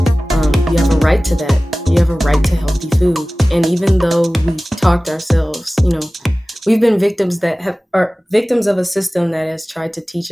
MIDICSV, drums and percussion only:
0, 0, Header, 1, 3, 480
1, 0, Start_track
1, 0, Key_signature, -5, "minor"
1, 0, Tempo, 476190
1, 1024, Time_signature, 4, 2, 24, 8
1, 8883, End_track
2, 0, Start_track
2, 0, Title_t, "Percussion blips"
2, 304, Note_on_c, 9, 77, 58
2, 405, Note_off_c, 9, 77, 0
2, 675, Note_on_c, 9, 56, 62
2, 675, Note_on_c, 9, 77, 77
2, 776, Note_off_c, 9, 56, 0
2, 776, Note_off_c, 9, 77, 0
2, 915, Note_on_c, 9, 64, 73
2, 1016, Note_off_c, 9, 64, 0
2, 1504, Note_on_c, 9, 56, 67
2, 1604, Note_off_c, 9, 56, 0
2, 1743, Note_on_c, 9, 77, 79
2, 1844, Note_off_c, 9, 77, 0
2, 2223, Note_on_c, 9, 64, 78
2, 2223, Note_on_c, 9, 77, 56
2, 2324, Note_off_c, 9, 64, 0
2, 2324, Note_off_c, 9, 77, 0
2, 2355, Note_on_c, 9, 56, 68
2, 2455, Note_off_c, 9, 56, 0
2, 2703, Note_on_c, 9, 77, 55
2, 2804, Note_off_c, 9, 77, 0
2, 3183, Note_on_c, 9, 56, 69
2, 3284, Note_off_c, 9, 56, 0
2, 3664, Note_on_c, 9, 77, 75
2, 3764, Note_off_c, 9, 77, 0
2, 4035, Note_on_c, 9, 56, 68
2, 4135, Note_off_c, 9, 56, 0
2, 4144, Note_on_c, 9, 77, 56
2, 4245, Note_off_c, 9, 77, 0
2, 4515, Note_on_c, 9, 77, 73
2, 4616, Note_off_c, 9, 77, 0
2, 4755, Note_on_c, 9, 64, 77
2, 4856, Note_off_c, 9, 64, 0
2, 8883, End_track
3, 0, Start_track
3, 0, Title_t, "Drums"
3, 63, Note_on_c, 9, 36, 114
3, 63, Note_on_c, 9, 82, 51
3, 69, Note_on_c, 9, 42, 96
3, 164, Note_off_c, 9, 36, 0
3, 164, Note_off_c, 9, 82, 0
3, 169, Note_off_c, 9, 42, 0
3, 303, Note_on_c, 9, 46, 89
3, 303, Note_on_c, 9, 82, 52
3, 306, Note_on_c, 9, 42, 68
3, 404, Note_off_c, 9, 46, 0
3, 404, Note_off_c, 9, 82, 0
3, 407, Note_off_c, 9, 42, 0
3, 435, Note_on_c, 9, 42, 39
3, 435, Note_on_c, 9, 82, 42
3, 536, Note_off_c, 9, 42, 0
3, 536, Note_off_c, 9, 82, 0
3, 543, Note_on_c, 9, 26, 108
3, 543, Note_on_c, 9, 36, 122
3, 543, Note_on_c, 9, 38, 127
3, 553, Note_on_c, 9, 42, 92
3, 643, Note_off_c, 9, 38, 0
3, 644, Note_off_c, 9, 26, 0
3, 644, Note_off_c, 9, 36, 0
3, 654, Note_off_c, 9, 42, 0
3, 680, Note_on_c, 9, 38, 43
3, 781, Note_off_c, 9, 38, 0
3, 783, Note_on_c, 9, 46, 88
3, 783, Note_on_c, 9, 82, 39
3, 787, Note_on_c, 9, 42, 66
3, 849, Note_off_c, 9, 82, 0
3, 849, Note_on_c, 9, 82, 50
3, 884, Note_off_c, 9, 46, 0
3, 888, Note_off_c, 9, 42, 0
3, 913, Note_on_c, 9, 38, 45
3, 914, Note_off_c, 9, 82, 0
3, 914, Note_on_c, 9, 82, 41
3, 1014, Note_off_c, 9, 38, 0
3, 1015, Note_off_c, 9, 82, 0
3, 1023, Note_on_c, 9, 36, 118
3, 1023, Note_on_c, 9, 82, 52
3, 1024, Note_on_c, 9, 42, 82
3, 1124, Note_off_c, 9, 36, 0
3, 1124, Note_off_c, 9, 82, 0
3, 1125, Note_off_c, 9, 42, 0
3, 1257, Note_on_c, 9, 42, 72
3, 1263, Note_on_c, 9, 46, 90
3, 1358, Note_off_c, 9, 42, 0
3, 1364, Note_off_c, 9, 46, 0
3, 1395, Note_on_c, 9, 82, 42
3, 1496, Note_off_c, 9, 82, 0
3, 1503, Note_on_c, 9, 36, 119
3, 1503, Note_on_c, 9, 82, 53
3, 1504, Note_on_c, 9, 42, 85
3, 1509, Note_on_c, 9, 38, 126
3, 1604, Note_off_c, 9, 36, 0
3, 1604, Note_off_c, 9, 82, 0
3, 1605, Note_off_c, 9, 42, 0
3, 1609, Note_off_c, 9, 38, 0
3, 1743, Note_on_c, 9, 46, 89
3, 1747, Note_on_c, 9, 42, 74
3, 1844, Note_off_c, 9, 46, 0
3, 1848, Note_off_c, 9, 42, 0
3, 1875, Note_on_c, 9, 82, 43
3, 1975, Note_off_c, 9, 82, 0
3, 1983, Note_on_c, 9, 42, 85
3, 1984, Note_on_c, 9, 36, 115
3, 1984, Note_on_c, 9, 82, 54
3, 2084, Note_off_c, 9, 36, 0
3, 2084, Note_off_c, 9, 42, 0
3, 2084, Note_off_c, 9, 82, 0
3, 2114, Note_on_c, 9, 42, 46
3, 2215, Note_off_c, 9, 42, 0
3, 2221, Note_on_c, 9, 38, 51
3, 2223, Note_on_c, 9, 46, 92
3, 2223, Note_on_c, 9, 82, 54
3, 2230, Note_on_c, 9, 42, 65
3, 2322, Note_off_c, 9, 38, 0
3, 2324, Note_off_c, 9, 46, 0
3, 2324, Note_off_c, 9, 82, 0
3, 2331, Note_off_c, 9, 42, 0
3, 2355, Note_on_c, 9, 42, 36
3, 2355, Note_on_c, 9, 82, 43
3, 2357, Note_off_c, 9, 42, 0
3, 2357, Note_on_c, 9, 42, 46
3, 2456, Note_off_c, 9, 82, 0
3, 2458, Note_off_c, 9, 42, 0
3, 2463, Note_on_c, 9, 26, 107
3, 2464, Note_on_c, 9, 36, 117
3, 2466, Note_on_c, 9, 38, 125
3, 2467, Note_on_c, 9, 42, 84
3, 2564, Note_off_c, 9, 26, 0
3, 2564, Note_off_c, 9, 36, 0
3, 2567, Note_off_c, 9, 38, 0
3, 2568, Note_off_c, 9, 42, 0
3, 2593, Note_on_c, 9, 42, 45
3, 2694, Note_off_c, 9, 42, 0
3, 2703, Note_on_c, 9, 46, 90
3, 2703, Note_on_c, 9, 82, 40
3, 2706, Note_on_c, 9, 42, 74
3, 2769, Note_off_c, 9, 82, 0
3, 2769, Note_on_c, 9, 82, 54
3, 2804, Note_off_c, 9, 46, 0
3, 2806, Note_off_c, 9, 42, 0
3, 2834, Note_off_c, 9, 82, 0
3, 2834, Note_on_c, 9, 82, 42
3, 2935, Note_off_c, 9, 82, 0
3, 2944, Note_on_c, 9, 36, 119
3, 2944, Note_on_c, 9, 82, 54
3, 2948, Note_on_c, 9, 42, 82
3, 3044, Note_off_c, 9, 36, 0
3, 3044, Note_off_c, 9, 82, 0
3, 3048, Note_off_c, 9, 42, 0
3, 3183, Note_on_c, 9, 46, 90
3, 3186, Note_on_c, 9, 42, 70
3, 3284, Note_off_c, 9, 46, 0
3, 3286, Note_off_c, 9, 42, 0
3, 3315, Note_on_c, 9, 82, 44
3, 3415, Note_off_c, 9, 82, 0
3, 3423, Note_on_c, 9, 42, 92
3, 3423, Note_on_c, 9, 82, 57
3, 3424, Note_on_c, 9, 36, 117
3, 3424, Note_on_c, 9, 38, 127
3, 3524, Note_off_c, 9, 36, 0
3, 3524, Note_off_c, 9, 38, 0
3, 3524, Note_off_c, 9, 42, 0
3, 3524, Note_off_c, 9, 82, 0
3, 3664, Note_on_c, 9, 46, 91
3, 3668, Note_on_c, 9, 42, 67
3, 3764, Note_off_c, 9, 46, 0
3, 3769, Note_off_c, 9, 42, 0
3, 3795, Note_on_c, 9, 82, 43
3, 3801, Note_on_c, 9, 42, 49
3, 3896, Note_off_c, 9, 82, 0
3, 3902, Note_off_c, 9, 42, 0
3, 3903, Note_on_c, 9, 82, 57
3, 3904, Note_on_c, 9, 36, 114
3, 3906, Note_on_c, 9, 42, 83
3, 4004, Note_off_c, 9, 36, 0
3, 4004, Note_off_c, 9, 82, 0
3, 4007, Note_off_c, 9, 42, 0
3, 4142, Note_on_c, 9, 42, 69
3, 4143, Note_on_c, 9, 46, 89
3, 4143, Note_on_c, 9, 82, 56
3, 4243, Note_off_c, 9, 42, 0
3, 4244, Note_off_c, 9, 46, 0
3, 4244, Note_off_c, 9, 82, 0
3, 4275, Note_on_c, 9, 42, 37
3, 4275, Note_on_c, 9, 82, 45
3, 4376, Note_off_c, 9, 42, 0
3, 4376, Note_off_c, 9, 82, 0
3, 4383, Note_on_c, 9, 26, 108
3, 4383, Note_on_c, 9, 36, 117
3, 4384, Note_on_c, 9, 42, 99
3, 4386, Note_on_c, 9, 38, 127
3, 4484, Note_off_c, 9, 26, 0
3, 4484, Note_off_c, 9, 36, 0
3, 4485, Note_off_c, 9, 42, 0
3, 4487, Note_off_c, 9, 38, 0
3, 4517, Note_on_c, 9, 38, 38
3, 4618, Note_off_c, 9, 38, 0
3, 4618, Note_on_c, 9, 42, 73
3, 4623, Note_on_c, 9, 46, 91
3, 4623, Note_on_c, 9, 82, 43
3, 4689, Note_off_c, 9, 82, 0
3, 4689, Note_on_c, 9, 82, 55
3, 4719, Note_off_c, 9, 42, 0
3, 4724, Note_off_c, 9, 46, 0
3, 4755, Note_off_c, 9, 82, 0
3, 4755, Note_on_c, 9, 82, 44
3, 4758, Note_on_c, 9, 38, 41
3, 4856, Note_off_c, 9, 82, 0
3, 4858, Note_off_c, 9, 38, 0
3, 4863, Note_on_c, 9, 36, 117
3, 4864, Note_on_c, 9, 82, 54
3, 4964, Note_off_c, 9, 36, 0
3, 4964, Note_off_c, 9, 82, 0
3, 5104, Note_on_c, 9, 46, 90
3, 5104, Note_on_c, 9, 82, 31
3, 5205, Note_off_c, 9, 46, 0
3, 5205, Note_off_c, 9, 82, 0
3, 5235, Note_on_c, 9, 82, 45
3, 5336, Note_off_c, 9, 82, 0
3, 5343, Note_on_c, 9, 36, 118
3, 5344, Note_on_c, 9, 82, 57
3, 5444, Note_off_c, 9, 36, 0
3, 5445, Note_off_c, 9, 82, 0
3, 5584, Note_on_c, 9, 46, 88
3, 5584, Note_on_c, 9, 82, 31
3, 5684, Note_off_c, 9, 46, 0
3, 5684, Note_off_c, 9, 82, 0
3, 5715, Note_on_c, 9, 82, 44
3, 5816, Note_off_c, 9, 82, 0
3, 5823, Note_on_c, 9, 36, 115
3, 5824, Note_on_c, 9, 82, 58
3, 5924, Note_off_c, 9, 36, 0
3, 5925, Note_off_c, 9, 82, 0
3, 5955, Note_on_c, 9, 42, 37
3, 6056, Note_off_c, 9, 42, 0
3, 6064, Note_on_c, 9, 46, 91
3, 6064, Note_on_c, 9, 82, 58
3, 6165, Note_off_c, 9, 46, 0
3, 6165, Note_off_c, 9, 82, 0
3, 6195, Note_on_c, 9, 42, 36
3, 6195, Note_on_c, 9, 82, 47
3, 6296, Note_off_c, 9, 42, 0
3, 6296, Note_off_c, 9, 82, 0
3, 6303, Note_on_c, 9, 36, 117
3, 6304, Note_on_c, 9, 26, 112
3, 6404, Note_off_c, 9, 26, 0
3, 6404, Note_off_c, 9, 36, 0
3, 6543, Note_on_c, 9, 46, 89
3, 6543, Note_on_c, 9, 82, 42
3, 6609, Note_off_c, 9, 82, 0
3, 6609, Note_on_c, 9, 82, 55
3, 6644, Note_off_c, 9, 46, 0
3, 6674, Note_off_c, 9, 82, 0
3, 6674, Note_on_c, 9, 82, 44
3, 6775, Note_off_c, 9, 82, 0
3, 8883, End_track
0, 0, End_of_file